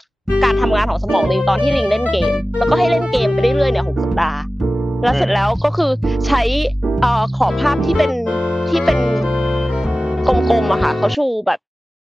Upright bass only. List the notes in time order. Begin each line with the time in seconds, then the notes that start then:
0.28 G1
1.08 muted upright bass stroke
1.23 C2
1.72 D2
2.20 G1
2.67 B1
3.15 C2
4.11 G1
4.60 B1
5.08 C2
5.55 A1
6.02 G1
6.98 C2
7.93 F2
8.88 C2
9.83 D2
10.32 D#2
10.80 A2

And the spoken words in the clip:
การทำงานของสมองลิงตอนที่ลิงเล่นเกม แล้วก็ให้เล่นเกมไปเรื่อยๆเนี่ยหกสัปดาห์แล้วเสร็จแล้วก็คือใช้เอ่อขอภาพที่เป็นที่เป็นกลมๆอะค่ะเขาชูแบบ